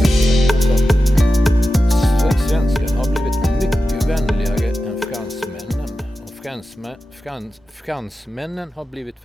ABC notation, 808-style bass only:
X:1
M:4/4
L:1/8
Q:"Swing 16ths" 1/4=106
K:Fmix
V:1 name="808-style bass" clef=bass
F,,,3 G,,, B,,,2 B,,, G,,, | G,,,3 B,,, E,,,2 E,,, D,,, | z8 | z8 |]